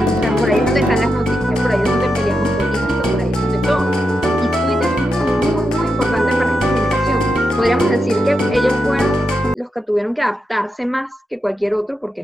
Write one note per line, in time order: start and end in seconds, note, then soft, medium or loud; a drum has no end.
0.00 0.17 F#1 medium
0.00 0.21 A3 loud
0.00 0.21 E4 loud
0.00 0.21 F#4 loud
0.07 high bongo loud
0.07 maracas medium
0.17 high bongo medium
0.22 0.64 D2 loud
0.22 high timbale medium
0.22 claves medium
0.22 maracas soft
0.27 0.37 A3 loud
0.27 0.37 E4 medium
0.27 0.38 G#4 loud
0.27 high bongo medium
0.37 low bongo loud
0.37 high timbale medium
0.37 maracas medium
0.47 low bongo loud
0.52 0.73 C4 medium
0.52 0.73 E4 medium
0.52 0.73 F#4 medium
0.52 high timbale medium
0.52 maracas soft
0.57 low bongo loud
0.66 1.35 G1 medium
0.66 low bongo loud
0.66 low timbale medium
0.66 claves medium
0.66 maracas medium
0.76 low bongo medium
0.82 0.97 C4 medium
0.82 0.97 E4 medium
0.82 0.97 F#4 loud
0.82 low timbale medium
0.82 maracas soft
0.87 low bongo medium
0.96 1.25 A4 medium
0.96 high bongo medium
0.96 maracas medium
1.04 1.19 B3 medium
1.04 1.19 F#4 medium
1.04 1.20 A4 medium
1.11 high bongo soft
1.11 maracas soft
1.26 1.42 B3 medium
1.26 1.42 F#4 medium
1.26 1.42 A4 medium
1.26 1.42 B4 medium
1.26 high bongo medium
1.26 high timbale medium
1.26 low timbale medium
1.26 claves medium
1.26 maracas medium
1.41 1.82 B1 medium
1.41 1.49 B4 medium
1.41 high bongo soft
1.41 maracas soft
1.48 1.64 B3 medium
1.48 1.64 F#4 medium
1.48 1.64 A4 medium
1.56 1.85 B4 medium
1.56 high bongo medium
1.56 high timbale medium
1.56 maracas medium
1.71 1.81 B3 medium
1.71 1.81 F#4 medium
1.71 1.81 A4 medium
1.71 maracas soft
1.85 2.54 F#1 medium
1.85 2.15 B3 medium
1.85 2.15 F#4 medium
1.85 2.15 A4 medium
1.85 2.14 D5 medium
1.85 high bongo soft
1.85 low bongo medium
1.85 high timbale medium
1.85 low timbale medium
1.85 claves medium
1.85 maracas medium
2.00 high bongo soft
2.00 high timbale medium
2.00 maracas soft
2.15 2.62 C#5 medium
2.15 high bongo medium
2.15 high timbale medium
2.15 claves medium
2.15 maracas medium
2.30 2.41 D4 medium
2.30 2.41 E4 medium
2.30 2.41 A#4 medium
2.30 high bongo soft
2.30 maracas soft
2.45 2.71 D4 medium
2.45 2.71 E4 medium
2.45 2.71 A#4 medium
2.45 high bongo medium
2.45 high timbale medium
2.45 low timbale medium
2.45 maracas medium
2.59 2.87 C#2 medium
2.59 2.76 B4 medium
2.59 high bongo soft
2.59 high timbale medium
2.59 claves medium
2.59 maracas soft
2.74 3.03 A#4 medium
2.74 high bongo medium
2.74 maracas medium
2.82 2.87 D4 medium
2.82 2.87 E4 medium
2.82 2.87 A#4 medium
2.89 3.03 C#2 medium
2.89 3.26 D4 medium
2.89 3.26 E4 medium
2.89 3.26 A#4 medium
2.89 high timbale medium
2.89 maracas soft
3.04 3.73 B1 medium
3.04 high bongo soft
3.04 low bongo medium
3.04 high timbale medium
3.04 low timbale medium
3.04 claves medium
3.04 maracas medium
3.19 high bongo soft
3.19 maracas soft
3.34 3.62 A4 medium
3.34 high bongo medium
3.34 maracas medium
3.42 3.57 D4 medium
3.42 3.57 F#4 medium
3.42 3.57 A4 medium
3.48 high bongo soft
3.48 maracas soft
3.63 3.79 D4 medium
3.63 3.79 F#4 medium
3.63 3.79 A4 medium
3.63 3.93 B4 medium
3.63 high bongo medium
3.63 high timbale medium
3.63 low timbale medium
3.63 claves medium
3.63 maracas medium
3.78 4.20 F#2 medium
3.78 high bongo soft
3.78 maracas soft
3.86 4.02 D4 medium
3.86 4.02 F#4 medium
3.86 4.02 A4 medium
3.93 4.25 B4 medium
3.93 high bongo medium
3.93 high timbale medium
3.93 maracas medium
4.08 4.19 D4 medium
4.08 4.19 F#4 medium
4.08 4.19 A4 medium
4.08 maracas soft
4.23 4.92 E2 medium
4.23 4.53 D4 medium
4.23 4.53 F#4 medium
4.23 4.53 A4 medium
4.23 4.54 D5 medium
4.23 high bongo soft
4.23 low bongo medium
4.23 high timbale medium
4.23 low timbale medium
4.23 claves medium
4.23 maracas medium
4.38 high bongo soft
4.38 high timbale medium
4.38 maracas soft
4.53 4.80 E5 medium
4.53 high bongo medium
4.53 high timbale medium
4.53 claves medium
4.53 maracas medium
4.67 4.78 D4 medium
4.67 4.78 F4 medium
4.67 4.78 G#4 medium
4.67 high bongo soft
4.67 maracas soft
4.80 5.08 D4 medium
4.80 5.09 F4 medium
4.80 4.83 B4 medium
4.80 5.09 B4 medium
4.80 4.98 C5 medium
4.80 high bongo medium
4.80 high timbale medium
4.80 low timbale medium
4.80 maracas medium
4.97 5.25 B1 medium
4.97 5.05 B4 medium
4.97 high bongo soft
4.97 high timbale medium
4.97 claves medium
4.97 maracas soft
5.12 5.40 D5 medium
5.12 high bongo medium
5.12 maracas medium
5.20 5.25 D4 medium
5.20 5.25 F4 medium
5.20 5.25 G#4 medium
5.27 5.41 B1 medium
5.27 5.64 D4 medium
5.27 5.64 F4 medium
5.27 5.64 G#4 medium
5.27 high timbale medium
5.27 maracas soft
5.42 6.11 A1 medium
5.42 high bongo soft
5.42 low bongo medium
5.42 high timbale medium
5.42 low timbale medium
5.42 claves medium
5.42 maracas medium
5.57 high bongo soft
5.57 maracas soft
5.71 6.03 A4 medium
5.71 high bongo medium
5.71 maracas medium
5.79 5.95 C4 medium
5.79 5.95 D4 medium
5.79 5.95 G4 medium
5.79 5.95 B4 medium
5.87 high bongo soft
5.87 maracas soft
6.01 6.17 C4 medium
6.01 6.17 D4 medium
6.01 6.17 G4 medium
6.01 6.17 B4 medium
6.01 6.16 B4 medium
6.01 high bongo medium
6.01 high timbale medium
6.01 low timbale soft
6.01 claves medium
6.01 maracas medium
6.16 6.58 E2 medium
6.16 6.63 B4 loud
6.16 high bongo soft
6.16 maracas soft
6.24 6.40 C4 medium
6.24 6.40 D4 medium
6.24 6.40 G4 medium
6.24 6.40 B4 medium
6.31 high bongo medium
6.31 high timbale medium
6.31 maracas medium
6.46 6.57 C4 medium
6.46 6.57 D4 medium
6.46 6.57 G4 medium
6.46 6.57 B4 medium
6.46 maracas soft
6.60 7.30 G#1 medium
6.60 6.91 C4 medium
6.60 6.91 D4 medium
6.60 6.91 G4 medium
6.60 6.91 B4 medium
6.60 6.92 D5 medium
6.60 high bongo soft
6.60 low bongo medium
6.60 high timbale medium
6.60 low timbale medium
6.60 claves medium
6.60 maracas medium
6.76 high bongo soft
6.76 high timbale medium
6.76 maracas soft
6.91 7.37 C5 medium
6.91 high bongo medium
6.91 high timbale medium
6.91 claves medium
6.91 maracas medium
7.06 7.16 C4 medium
7.06 7.16 F4 medium
7.06 7.16 F#4 medium
7.06 7.16 A#4 medium
7.06 high bongo soft
7.06 maracas soft
7.21 7.47 C4 medium
7.21 7.47 F4 medium
7.21 7.47 F#4 medium
7.21 7.47 A#4 medium
7.21 high bongo medium
7.21 high timbale medium
7.21 low timbale medium
7.21 maracas medium
7.35 7.63 D#2 medium
7.35 7.51 A#4 medium
7.35 high bongo soft
7.35 high timbale medium
7.35 claves medium
7.35 maracas soft
7.50 7.79 G#4 medium
7.50 high bongo medium
7.50 maracas medium
7.58 7.63 C4 medium
7.58 7.63 F4 medium
7.58 7.63 F#4 medium
7.58 7.63 A#4 medium
7.65 7.79 F2 medium
7.65 8.02 C4 medium
7.65 8.02 F4 medium
7.65 8.02 F#4 medium
7.65 8.02 A#4 medium
7.65 high timbale medium
7.65 maracas soft
7.79 8.49 G2 medium
7.79 high bongo soft
7.79 low bongo medium
7.79 high timbale medium
7.79 low timbale medium
7.79 claves medium
7.79 maracas medium
7.95 high bongo soft
7.95 maracas soft
8.10 8.41 A4 medium
8.10 high bongo medium
8.10 maracas medium
8.17 8.33 B3 medium
8.17 8.33 F#4 medium
8.17 8.33 A4 medium
8.25 high bongo soft
8.25 maracas soft
8.39 8.55 B3 medium
8.39 8.55 F#4 medium
8.39 8.55 A4 medium
8.39 8.48 B4 medium
8.39 high bongo medium
8.39 high timbale medium
8.39 low timbale medium
8.39 claves medium
8.39 maracas medium
8.54 8.96 D2 medium
8.54 9.01 B4 medium
8.54 high bongo soft
8.54 maracas soft
8.62 8.78 B3 medium
8.62 8.78 F#4 medium
8.62 8.78 A4 medium
8.69 high bongo medium
8.69 high timbale medium
8.69 maracas medium
8.84 8.95 B3 medium
8.84 8.95 F#4 medium
8.84 8.95 A4 medium
8.84 maracas soft
8.98 9.54 G1 medium
8.98 9.31 B3 medium
8.98 9.31 F#4 medium
8.98 9.31 A4 medium
8.98 9.30 D5 medium
8.98 high bongo soft
8.98 low bongo medium
8.98 high timbale medium
8.98 low timbale medium
8.98 claves medium
8.98 maracas medium
9.14 high bongo soft
9.14 high timbale medium
9.14 maracas soft
9.29 9.54 C5 medium
9.29 high bongo medium
9.29 high timbale medium
9.29 claves medium
9.29 maracas medium
9.44 9.54 B3 medium
9.44 9.54 F#4 medium
9.44 9.54 A4 medium
9.44 high bongo soft
9.44 maracas soft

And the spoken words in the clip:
O sea, por ahí es donde están las noticias, por ahí es donde peleamos política, por ahí es donde todo. Y Twitter es muy, muy, muy importante para esta generación. Podríamos decir que ellos fueron los que tuvieron que adaptarse más que cualquier otro porque